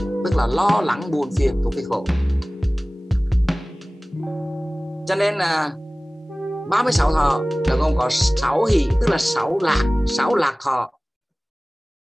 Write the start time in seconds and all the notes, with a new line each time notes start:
Already playing: G3 D4 B4
0.00 F4 A4
0.06 B4
0.32 kick, closed hi-hat
0.53 snare, closed hi-hat
0.69 snare, closed hi-hat
1.02 closed hi-hat
1.23 closed hi-hat
1.31 F#3 C#4
1.37 F#1 F4, kick, closed hi-hat
1.42 G#4 A#4
1.72 closed hi-hat
1.93 closed hi-hat
2.06 C#2, snare, closed hi-hat
2.30 closed hi-hat
2.42 closed hi-hat
2.63 kick, closed hi-hat
2.78 closed hi-hat
3.11 kick, closed hi-hat
3.32 A#1, kick, closed hi-hat
3.49 snare, closed hi-hat
3.81 closed hi-hat
4.02 closed hi-hat
4.13 D#3 D#4
4.20 F4 G5
4.27 C#5
6.29 G4
6.64 G#4
6.88 D#3 D#4
6.95 D#1 F4 F#4 A#4, kick, closed hi-hat
7.02 C#5
7.30 closed hi-hat
7.51 closed hi-hat
7.65 A#1, snare, closed hi-hat
7.88 closed hi-hat
8.01 A#4, closed hi-hat
8.21 kick, closed hi-hat
8.37 C#5, closed hi-hat
8.69 kick, closed hi-hat
8.73 A#4
8.90 F#1, kick, closed hi-hat
9.07 snare, closed hi-hat
9.40 closed hi-hat
9.60 A#4, closed hi-hat
9.69 G#3 D#4
9.74 G#1 F#4, closed hi-hat
9.79 B3 A#4
10.10 closed hi-hat
10.30 closed hi-hat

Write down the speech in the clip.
tức là lo lắng buồn phiền thuộc về khổ. Cho nên là 36 thọ là gồm có 6 hỷ tức là 6 lạc 6 lạc thọ